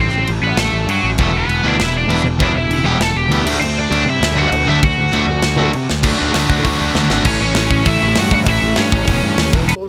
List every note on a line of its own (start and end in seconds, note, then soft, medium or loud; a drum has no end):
0.00 0.25 C4 medium
0.00 0.28 C5 medium
0.13 0.25 A1 medium
0.27 0.40 A1 loud
0.27 crash medium
0.42 0.54 A1 medium
0.42 0.57 B3 medium
0.42 0.58 B4 medium
0.56 0.69 A1 medium
0.56 0.86 A3 medium
0.56 0.86 A4 medium
0.56 snare loud
0.56 crash medium
0.72 0.85 A1 medium
0.87 1.00 G2 medium
0.87 1.10 F#3 medium
0.87 1.10 F#4 medium
0.87 crash medium
1.03 1.15 A1 medium
1.18 1.43 E1 medium
1.18 1.30 E2 medium
1.18 1.31 B2 medium
1.18 1.30 E3 medium
1.18 1.30 G3 loud
1.18 1.34 A3 medium
1.18 1.31 B3 loud
1.18 1.31 E4 loud
1.18 kick loud
1.18 crash medium
1.22 1.37 A4 medium
1.37 1.63 B3 medium
1.37 1.66 B4 medium
1.48 1.60 E1 medium
1.48 crash medium
1.63 1.76 D2 medium
1.63 1.76 E2 medium
1.63 1.76 B2 medium
1.63 1.75 E3 medium
1.63 1.76 G3 medium
1.63 1.76 B3 loud
1.63 1.76 E4 loud
1.67 1.80 D4 medium
1.67 1.81 D5 medium
1.79 2.04 E1 loud
1.79 1.95 E4 medium
1.79 1.95 E5 medium
1.79 snare loud
1.79 crash medium
1.97 2.24 D4 medium
1.97 2.24 D5 medium
2.08 2.21 E1 medium
2.08 2.21 E2 medium
2.08 2.21 B2 medium
2.08 2.21 E3 medium
2.08 2.21 G3 medium
2.08 2.21 B3 medium
2.08 2.22 E4 medium
2.08 crash medium
2.24 2.37 E1 medium
2.38 2.52 E1 medium
2.38 2.51 E2 medium
2.38 2.51 B2 medium
2.38 2.51 E3 loud
2.38 2.52 G3 loud
2.38 2.52 B3 loud
2.38 2.52 E4 loud
2.38 kick loud
2.38 crash medium
2.44 2.56 D4 medium
2.44 2.55 D5 loud
2.54 2.67 E1 medium
2.54 2.83 E4 medium
2.54 2.86 E5 loud
2.69 2.82 E1 loud
2.69 crash medium
2.84 2.97 E1 medium
2.84 2.97 E2 medium
2.84 2.97 B2 medium
2.84 2.97 E3 medium
2.84 2.97 G3 medium
2.84 2.97 B3 medium
2.84 2.97 E4 loud
2.84 2.99 G4 medium
2.84 3.02 G5 medium
2.98 3.12 E1 medium
2.98 3.17 A5 loud
2.98 snare loud
2.98 crash medium
3.03 3.16 A4 medium
3.15 3.27 E1 medium
3.15 3.44 G4 medium
3.15 3.46 G5 loud
3.29 3.42 D2 medium
3.29 3.42 E2 medium
3.29 3.42 B2 medium
3.29 3.43 E3 medium
3.29 3.43 G3 medium
3.29 3.43 B3 medium
3.29 3.43 E4 medium
3.29 crash medium
3.45 3.58 D2 loud
3.45 3.58 D3 loud
3.45 3.58 F#3 loud
3.45 3.58 A3 loud
3.45 3.58 D4 loud
3.45 crash loud
3.60 3.85 D2 medium
3.60 3.75 C4 medium
3.60 3.77 C5 medium
3.60 crash medium
3.79 4.06 D4 medium
3.79 4.09 D5 loud
3.91 4.04 D2 loud
3.91 4.03 D3 medium
3.91 4.03 F#3 loud
3.91 4.03 A3 medium
3.91 4.04 D4 loud
3.91 crash medium
4.06 4.18 C3 medium
4.10 4.37 E4 medium
4.10 4.36 E5 loud
4.21 4.46 D2 loud
4.21 snare loud
4.21 crash medium
4.36 4.48 D3 loud
4.36 4.49 F#3 medium
4.36 4.49 A3 loud
4.36 4.49 D4 loud
4.36 4.66 F#4 medium
4.36 4.66 F#5 loud
4.52 4.64 D2 medium
4.52 crash medium
4.67 4.80 D2 medium
4.67 4.79 D3 loud
4.67 4.79 F#3 loud
4.67 4.79 A3 loud
4.67 4.80 D4 loud
4.67 4.83 E4 medium
4.67 4.84 E5 loud
4.83 4.95 D2 loud
4.83 5.71 F#4 medium
4.83 5.70 F#5 medium
4.83 kick loud
4.83 crash medium
4.98 5.10 D2 medium
5.13 5.25 D2 medium
5.13 5.25 D3 medium
5.13 5.25 F#3 medium
5.13 5.25 A3 medium
5.13 5.25 D4 loud
5.13 crash medium
5.27 5.40 D2 medium
5.42 5.56 D2 medium
5.42 snare loud
5.42 crash soft
5.58 5.71 D2 medium
5.58 5.70 D3 medium
5.58 5.70 F#3 medium
5.58 5.71 A3 medium
5.58 5.71 D4 loud
5.73 5.87 C3 medium
5.73 crash medium
5.90 6.02 D2 medium
5.90 snare medium
6.03 6.14 D2 medium
6.03 6.18 D3 loud
6.03 6.18 F#3 loud
6.03 6.18 A3 loud
6.03 6.17 D4 loud
6.03 6.17 F#4 loud
6.03 kick loud
6.03 crash loud
6.18 6.30 D2 medium
6.18 6.34 D3 medium
6.18 6.34 F#3 medium
6.18 6.34 A3 medium
6.18 6.35 D4 medium
6.18 6.35 F#4 medium
6.34 6.44 D2 loud
6.34 6.49 D3 medium
6.34 6.49 F#3 medium
6.34 6.49 A3 loud
6.34 6.49 D4 medium
6.34 6.48 F#4 loud
6.34 snare loud
6.34 open hi-hat medium
6.49 6.59 D2 medium
6.49 6.62 D3 medium
6.49 6.63 F#3 medium
6.49 6.63 A3 medium
6.49 6.63 D4 medium
6.49 6.64 F#4 medium
6.49 kick medium
6.64 6.74 D2 loud
6.64 6.78 D3 medium
6.64 6.78 F#3 loud
6.64 6.78 A3 loud
6.64 6.78 D4 loud
6.64 6.77 F#4 loud
6.64 kick medium
6.64 open hi-hat medium
6.78 6.89 D2 medium
6.78 6.93 D3 medium
6.78 6.94 F#3 medium
6.78 6.94 A3 medium
6.78 6.94 D4 medium
6.78 6.95 F#4 loud
6.94 7.04 D2 loud
6.94 7.09 D3 medium
6.94 7.09 F#3 medium
6.94 7.08 A3 medium
6.94 7.08 D4 loud
6.94 7.08 F#4 medium
6.94 snare medium
7.09 7.19 G#1 medium
7.09 7.25 D3 medium
7.09 7.25 F#3 medium
7.09 7.24 A3 medium
7.09 7.24 D4 loud
7.09 7.24 F#4 loud
7.09 snare medium
7.24 7.36 A1 loud
7.24 7.83 A2 medium
7.24 7.86 E3 medium
7.24 7.86 A3 loud
7.24 7.40 C#4 medium
7.24 7.40 C#5 medium
7.24 kick loud
7.24 crash loud
7.41 7.52 A1 medium
7.41 7.83 C#4 medium
7.41 7.88 C#5 loud
7.55 7.67 A1 loud
7.55 snare loud
7.55 open hi-hat medium
7.71 7.82 A1 loud
7.71 kick medium
7.85 7.97 A1 loud
7.85 8.43 A2 medium
7.85 8.46 E3 medium
7.85 8.46 A3 loud
7.85 8.00 E4 medium
7.85 8.02 E5 medium
7.85 kick loud
7.85 open hi-hat medium
8.02 8.13 A1 medium
8.02 8.16 E4 medium
8.02 8.16 E5 loud
8.15 8.28 G2 loud
8.15 8.32 F#4 medium
8.15 snare loud
8.15 open hi-hat medium
8.20 8.33 F#5 loud
8.31 8.43 G2 loud
8.31 8.39 F#4 medium
8.31 8.39 F#5 loud
8.31 kick medium
8.45 8.58 A1 loud
8.45 9.05 A2 medium
8.45 9.08 E3 medium
8.45 9.07 A3 medium
8.45 kick loud
8.45 open hi-hat medium
8.49 8.76 E4 medium
8.49 8.80 E5 loud
8.62 8.73 A1 loud
8.76 8.89 G2 loud
8.76 9.48 C#4 medium
8.76 9.49 C#5 loud
8.76 snare loud
8.76 open hi-hat medium
8.92 9.03 A1 loud
8.92 kick medium
9.06 9.19 E1 loud
9.06 9.51 A2 medium
9.06 9.54 E3 medium
9.06 9.53 A3 loud
9.06 kick medium
9.06 open hi-hat medium
9.23 9.34 G2 medium
9.38 9.49 D#2 loud
9.38 snare loud
9.38 open hi-hat medium
9.50 9.65 E1 loud
9.50 9.76 E2 loud
9.50 9.76 B2 loud
9.50 9.76 E3 loud
9.50 kick loud
9.66 9.76 E1 loud
9.66 9.76 B3 medium
9.66 crash loud
9.71 9.76 B4 loud